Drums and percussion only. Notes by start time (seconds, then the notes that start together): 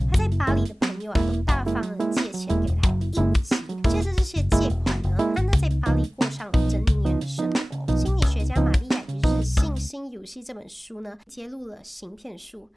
0.14 kick, closed hi-hat
0.32 closed hi-hat
0.47 closed hi-hat
0.65 closed hi-hat
0.82 snare
1.00 closed hi-hat
1.15 kick, snare, open hi-hat
1.34 closed hi-hat
1.49 kick, closed hi-hat
1.68 closed hi-hat
1.83 closed hi-hat
2.00 closed hi-hat
2.17 snare
2.34 closed hi-hat
2.50 closed hi-hat
2.67 closed hi-hat
2.83 kick, closed hi-hat
3.01 closed hi-hat
3.17 closed hi-hat
3.34 kick, closed hi-hat
3.51 snare
3.69 closed hi-hat
3.84 kick, open hi-hat
4.02 closed hi-hat
4.18 kick, closed hi-hat
4.37 closed hi-hat
4.52 kick, closed hi-hat
4.70 closed hi-hat
4.86 snare
5.04 closed hi-hat
5.19 closed hi-hat
5.37 closed hi-hat
5.53 kick, closed hi-hat
5.71 closed hi-hat
5.86 closed hi-hat
6.04 closed hi-hat
6.21 snare
6.39 closed hi-hat
6.54 kick, open hi-hat
6.72 closed hi-hat
6.87 kick, closed hi-hat
7.06 closed hi-hat
7.21 closed hi-hat
7.39 closed hi-hat
7.55 snare
7.72 closed hi-hat
7.88 closed hi-hat
8.06 closed hi-hat
8.22 kick, closed hi-hat
8.40 closed hi-hat
8.56 closed hi-hat
8.74 kick, closed hi-hat
8.90 snare
9.09 closed hi-hat
9.24 kick, open hi-hat
9.42 closed hi-hat
9.57 kick, closed hi-hat
9.76 closed hi-hat